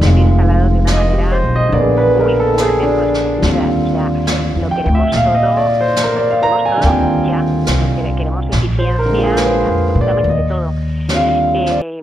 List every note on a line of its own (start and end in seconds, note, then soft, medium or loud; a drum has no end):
0.00 1.40 F1 medium
0.00 1.71 D#3 medium
0.00 1.72 G#3 soft
0.00 brush sweep soft
0.00 snare soft
0.06 1.74 C4 soft
0.10 1.76 F4 medium
0.87 snare soft
0.87 hi-hat pedal soft
0.92 1.18 D#5 medium
1.12 1.42 G4 soft
1.32 1.51 C5 medium
1.43 1.70 B1 medium
1.56 1.71 D#5 medium
1.69 3.38 A#1 medium
1.69 3.37 D3 medium
1.69 brush sweep soft
1.73 3.42 A#3 soft
1.73 3.44 B3 medium
1.73 2.00 D5 medium
1.81 2.59 G#4 medium
1.97 2.27 B4 medium
2.20 2.38 A#4 medium
2.40 2.55 A4 medium
2.58 2.87 G#4 medium
2.58 snare soft
2.58 hi-hat pedal medium
2.83 3.01 D4 medium
3.14 snare soft
3.38 4.51 D#2 medium
3.38 6.76 D3 soft
3.38 6.80 G3 soft
3.38 brush sweep soft
3.38 snare soft
3.45 6.83 C4 soft
3.45 6.85 F4 medium
4.27 snare soft
4.27 hi-hat pedal medium
4.56 4.82 F2 medium
4.71 4.91 G5 medium
4.86 5.11 D2 medium
4.95 5.10 E5 medium
5.12 6.79 A#2 medium
5.12 brush sweep soft
5.12 snare soft
5.16 5.42 F5 medium
5.35 5.65 D#5 medium
5.57 5.76 D5 medium
5.81 5.95 C5 medium
5.96 snare soft
5.96 hi-hat pedal medium
6.03 6.19 A#4 medium
6.17 6.25 D5 medium
6.30 6.56 F5 medium
6.43 6.62 A#5 medium
6.65 6.80 G#5 medium
6.77 8.50 D3 medium
6.77 8.52 G3 soft
6.77 brush sweep soft
6.77 snare soft
6.83 7.64 D#2 medium
6.83 8.54 C4 medium
6.83 7.19 G5 medium
6.88 8.55 F4 medium
7.67 8.49 C2 medium
7.67 snare soft
7.67 hi-hat pedal medium
8.52 9.63 A#1 medium
8.52 brush sweep soft
8.52 snare soft
8.79 9.08 C5 medium
8.99 9.18 A#4 medium
9.06 10.22 D3 medium
9.10 10.24 G#3 medium
9.10 10.26 A#3 medium
9.17 10.28 F4 medium
9.24 10.06 G#4 medium
9.37 9.40 B4 medium
9.37 snare soft
9.37 hi-hat pedal medium
9.46 9.96 C5 medium
9.67 9.93 F2 medium
9.95 10.22 A#2 medium
10.01 10.27 D5 medium
10.23 11.82 D#2 medium
10.23 brush sweep soft
10.30 11.15 D#5 medium
11.08 11.82 D3 soft
11.08 11.82 G3 soft
11.08 11.82 C4 soft
11.08 snare soft
11.08 hi-hat pedal soft
11.14 11.82 F4 soft
11.14 11.66 F5 medium
11.66 snare soft
11.70 11.82 D5 medium